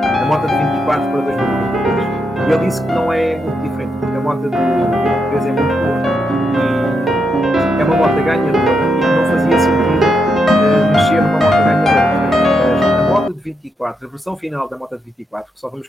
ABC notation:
X:1
M:3/4
L:1/16
Q:1/4=124
K:Fm
V:1 name="Grand piano"
g a3 g6- g c | G3 A B A3 c =e3 | f8- f2 z2 | F3 G A4 B c3 |
d4 c4 B3 c | =E3 F G4 A B3 | c4 B4 A3 c | [K:Ab] e4 f4 e f3 |
g f3 e d3 e4 |]
V:2 name="Grand piano" clef=bass
[B,,,,B,,,]4 [G,DF]4 [G,DF]4 | [C,,,C,,G,B,=E]4 [D,,,D,,F,B,F]4 [C,,,C,,C,B,G]4 | [F,,,F,,]4 [C,A,A]4 [C,A,A]4 | [F,,,F,,]2 [C,A,F]2 [F,,,F,,]2 [C,A,F]2 [F,,,F,,]2 [C,A,F]2 |
[B,,,,B,,,]2 [D,G,D]2 [B,,,,B,,,]2 [D,G,D]2 [B,,,,B,,,]2 [D,G,D]2 | [C,,,C,,]2 [=E,G,C]2 [C,,,C,,]2 [E,G,C]2 [C,,,C,,]2 [E,G,C]2 | [F,,,F,,]2 [F,A,C]2 [F,,,F,,]2 [F,A,C]2 [F,,,F,,]2 [F,A,C]2 | [K:Ab] [A,,,A,,]2 [E,A,C]2 [A,,,A,,]2 [E,A,C]2 [A,,,A,,]2 [E,A,C]2 |
[E,,,E,,]2 [G,B,D]2 [E,,,E,,]2 [G,B,D]2 [E,,,E,,]2 [G,B,D]2 |]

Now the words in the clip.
a moto de 24 para 2023. E ele disse que não é muito diferente, porque a moto de 23 é muito boa. E é uma moto ganhadora e que não fazia sentido uh, mexer numa moto ganhadora. Portanto, a, a moto de 24, a versão final da moto de 24, que só vamos